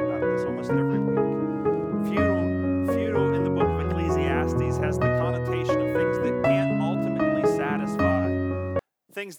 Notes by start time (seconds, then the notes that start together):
Already playing: B2 B3 D#4 F#4 C#5 D#5
0.22 F#3 B4
0.46 B3
0.69 C#3 A#4
0.93 G#3
1.08 A#4
1.16 E4 G#4
1.40 D#4
1.65 E3 G#4
1.92 G#3
2.17 F#2 D#5
2.41 F#3
2.63 C#4
2.88 A#3 C#5
3.15 C#3 A#4
3.38 F#3
3.60 E2 G#4
3.84 F#3
4.09 E4 F#4
4.31 B3
4.55 B2
4.79 F#3
5.01 B2 D#5
5.23 B3
5.48 F#4
5.69 D#4 C#5
5.95 F#3 B4
6.21 B3
6.44 C#3 E5
6.70 G#3
6.95 E4
7.19 D#4 D#5
7.44 E3 G#4
7.70 G#3
7.99 F#2 D#5
8.25 F#3
8.51 C#4
8.76 A#3 C#5